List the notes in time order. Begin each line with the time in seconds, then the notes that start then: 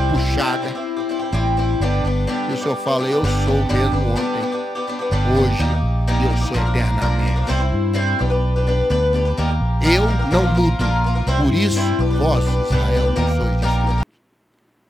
Already playing: C2 C3 G3 C4 E4 G4
0.15 C2 G3 C4 E4 G4
0.39 C3 G3 C4 E4 G4
0.62 G3 C4 E4 G4
0.75 C4 E4 G4
0.97 C4 E4 G4
1.09 G3 C4 E4 G4
1.19 C4 E4 G4
1.32 A1 C3 G3 C4 E4 G4
1.57 G3 C4 E4 G4
1.80 G1 G2 D3 G3 B3 D4 G4
2.04 G1 G3 B3 D4 G4
2.27 G2 D3 G3 B3 D4 G4
2.49 G3 B3 D4 G4
2.61 G3 B3 D4 G4
2.86 G3 B3 D4 G4
2.98 G3 B3 D4 G4
3.11 G3 B3 D4 G4
3.23 G1 G2 D3 G3 B3 D4 G4
3.46 G3 B3 D4 G4
3.69 G1 G2 D3 G3 B3 D4 G4
3.92 G1 G3 B3 D4 G4
4.16 G2 D3 G3 B3 D4 G4
4.40 G3 B3 D4 G4
4.52 G3 B3 D4 G4
4.75 G3 B3 D4 G4
4.87 G3 B3 D4 G4
4.99 G3 B3 D4 G4
5.11 G1 G2 D3 G3 B3 D4 G4
5.34 G3 B3 D4 G4
5.59 D#2 D#3 G3 A#3 D#4 G4
5.72 A#3 D#4 G4
5.83 A#1
6.07 D#3 G3 A#3 D#4 G4
6.30 G3 A#3 D#4 G4
6.41 A#3 D#4 G4
6.54 A#1 A#2 D3 F3 A#3 D4 A#4
6.65 F3 A#3 D4 A#4
6.78 F3 A#3 D4 A#4
7.01 B1 A#2 D3 F3 A#3 D4 A#4
7.25 F3 A#3 D4 A#4
7.36 F3 A#3 D4 A#4
7.47 C2 C3 G3 C4 E4 C5
7.60 C4 E4 C5
7.73 G2
7.93 C3 G3 C4 E4 C5
8.19 B1 B3 D4 G4 B4
8.30 D4 G4 B4
8.56 D4 G4 B4
8.67 B3 D4 G4 B4
8.90 D2 B3 D4 G4 B4
9.13 B3 D4 G4 B4
9.25 D4 G4 B4
9.37 D#2 D#3 G3 A#3 G4 A#4
9.49 A#3 G4 A#4
9.61 A#1
9.84 D#3 G3 A#3 G4 A#4
10.07 G3 A#3 G4 A#4
10.19 A#3 G4 A#4
10.31 A#1 A#2 D3 F3 A#3 F4 A#4
10.43 F3 A#3 F4 A#4
10.55 F3 A#3 F4 A#4
10.79 A#1 A#2 D3 F3 A#3 F4 A#4
11.04 F3 A#3 F4 A#4
11.15 F3 A#3 F4 A#4
11.27 C2 C3 G3 C4 E4 C5
11.40 C4 E4 C5
11.51 G2
11.75 C3 G3 C4 E4 C5
11.99 B1 B3 D4 G4 B4
12.10 D4 G4 B4
12.34 D4 G4 B4
12.46 B3 D4 G4 B4
12.70 C2 B3 D4 G4 B4
12.94 B3 D4 G4 B4
13.05 D4 G4 B4
13.16 D#2 D#3 G3 A#3 G4 A#4
13.27 A#3 G4 A#4
13.41 A#1
13.62 D#3 G3 A#3 G4 A#4
13.87 G3 A#3 G4 A#4
13.98 G4 A#4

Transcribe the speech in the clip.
puxada. E o Senhor fala, eu sou o mesmo ontem, hoje e eu sou eternamente. Eu não mudo, por isso vós, Israel, não sois destruídos.